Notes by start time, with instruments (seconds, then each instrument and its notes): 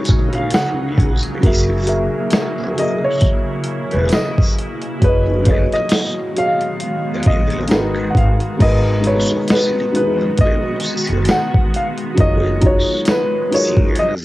Already playing: ambient pad C#3 F#3 A#3 D#4, felt piano F#3 D#4 F4 G#4 A#4 C#5, upright piano C#5
0.05 kick, closed hi-hat
0.10 upright bass A#1
0.33 upright piano F5, closed hi-hat
0.51 upright piano F#5, snare, closed hi-hat, tambourine
0.98 upright bass A#1, kick, closed hi-hat
1.23 closed hi-hat
1.40 upright bass F#1, ambient pad C#3 E4, felt piano F#3 F#4 G#4, kick, closed hi-hat
1.45 felt piano A#4 E5
1.82 felt piano F#3 F#4 G#4
1.87 felt piano A#4 E5, closed hi-hat
2.31 snare, closed hi-hat, tambourine
2.75 felt piano F#3 F#4 G#4, closed hi-hat
2.79 felt piano A#4 E5, upright piano D#5
3.04 upright piano C#5
3.21 kick, closed hi-hat
3.64 closed hi-hat
3.91 upright bass E1, upright piano B4, closed hi-hat
4.09 snare, closed hi-hat, tambourine
4.14 upright piano D#5
4.38 kick
4.58 closed hi-hat
4.82 closed hi-hat
4.99 upright bass F#1, ambient pad D#3 G#3 B3 F#4, felt piano F#3 F#4 G#4, kick, closed hi-hat
5.04 upright piano B4, felt piano C#5 D#5
5.43 felt piano F#3 F#4 G#4, kick, closed hi-hat
5.48 felt piano C#5 D#5
5.72 upright piano D#5, closed hi-hat
5.89 snare, closed hi-hat, tambourine
6.33 felt piano F#3 F#4 G#4, closed hi-hat
6.38 felt piano C#5 D#5, upright piano F5
6.46 felt piano F5
6.61 closed hi-hat
6.80 closed hi-hat
7.23 kick, closed hi-hat
7.27 upright bass A#1, upright piano D#5
7.50 closed hi-hat
7.68 felt piano G#3 D#4 F#4, snare, closed hi-hat, tambourine
7.72 upright bass G#1, felt piano A#4 B4
8.10 upright piano F#5
8.15 upright bass G#1, upright piano F5, kick, closed hi-hat
8.40 closed hi-hat
8.57 upright bass G#1, ambient pad D#3 G#3 B3 F#4, felt piano G#3 D#4 F#4, kick, closed hi-hat, crash
8.62 felt piano A#4 B4, upright piano D#5
9.00 felt piano G#3 D#4 F#4, closed hi-hat
9.05 felt piano G#4 B4, upright piano C#5
9.48 upright piano B4, snare, closed hi-hat, tambourine
9.91 felt piano G#3 D#4 F#4, closed hi-hat
9.96 felt piano G#4 B4, upright piano B4
10.38 upright piano D#5, kick, closed hi-hat
10.80 closed hi-hat
11.07 upright bass F#1, closed hi-hat
11.25 snare, closed hi-hat, tambourine
11.31 upright piano F#5
11.54 kick
11.74 upright piano F5, closed hi-hat
11.98 closed hi-hat
12.14 ambient pad C#3, felt piano F#3 D#4 F4 G#4, kick, closed hi-hat
12.18 upright bass F#1, ambient pad F#3 D#4, felt piano A#4 C#5, upright piano D#5
12.59 felt piano F#3 D#4 F4 G#4, kick, closed hi-hat
12.64 felt piano F#4 C#5, upright piano C#5
13.05 snare, closed hi-hat, tambourine
13.10 upright piano B4
13.50 felt piano F#3 D#4 F4 G#4, closed hi-hat
13.54 felt piano A#4 C#5, upright piano C#5
13.77 kick
13.95 upright piano D#5, closed hi-hat